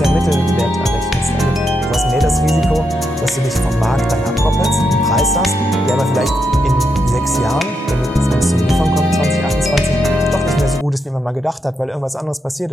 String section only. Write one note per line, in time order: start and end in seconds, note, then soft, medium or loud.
0.00 1.92 C3 medium
0.00 1.92 F3 medium
0.00 1.90 G#3 medium
0.00 1.92 G4 medium
1.94 6.22 A#2 medium
1.94 4.35 C#3 medium
1.94 4.35 F#3 medium
1.94 4.35 D#4 medium
1.94 6.22 C#5 medium
4.37 6.24 D3 medium
4.37 6.24 G3 medium
4.37 6.24 G4 medium
6.27 8.41 C#3 medium
6.27 8.40 E3 medium
6.27 10.55 G#3 medium
6.27 8.40 B3 medium
6.27 10.81 D#5 medium
8.43 10.57 C3 medium
8.43 10.57 F3 medium
8.43 10.57 G4 medium
10.58 10.81 C#3 medium
10.58 10.81 F#3 medium
10.58 10.81 A#3 medium
10.58 10.81 C#5 medium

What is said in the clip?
ja einen Mittelwert errechnest. Also du hast mehr das Risiko, dass du dich vom Markt dann abkoppelst, einen Preis hast, der aber vielleicht in sechs Jahren, wenn, die, wenn es zur Belieferung kommt, 2028, doch nicht mehr so gut ist, wie man mal gedacht hat, weil irgendwas anderes passiert